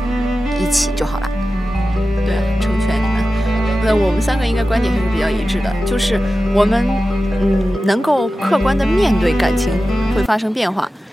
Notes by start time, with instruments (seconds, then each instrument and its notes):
Already playing: sub bass E1, synth texture D5
0.03 cello B3
0.46 cello D4
1.32 cello G3
1.53 cello F#3
1.75 sub bass A1, synth bell G5
1.96 cello G3, synth bell G4
2.17 synth bell B4
2.28 synth bell G4
2.39 synth bell C#5
2.60 cello A3, synth bell G4
3.03 synth bell G5
3.25 synth bell G4
3.46 cello A3, synth bell B4
3.57 synth bell G4
3.67 synth bell C#5
3.89 cello D4, synth bell G4
4.32 synth bell G5
4.53 synth bell G4
4.75 cello B3, synth bell B4
4.85 synth bell G4
4.96 cello A3, synth bell C#5
5.17 sub bass F1, synth bell G4
5.39 cello G3
5.60 synth bell G5
5.71 cello F3
5.82 cello G3, synth bell G4
6.03 synth bell B4
6.14 synth bell G4
6.25 synth bell C5
6.46 synth bell G4
6.89 synth bell G5
7.10 synth bell G4
7.32 synth bell B4
7.42 synth bell G4
7.53 synth bell C5
7.75 synth bell G4
8.17 synth bell G4
8.39 cello G3, synth bell G5
8.50 synth bell B4
8.60 sub bass G1, synth bell G4
8.82 cello A3
9.03 synth bell G5
9.24 cello B3, synth bell G4
9.46 synth bell B4
9.57 synth bell G4
9.67 cello G3, synth bell C#5
9.89 cello A3, synth bell G4
10.10 cello B3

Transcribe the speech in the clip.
一起就好了。对啊，成全你们。呃，我们三个应该观点还是比较一致的，就是我们嗯能够客观的面对感情会发生变化，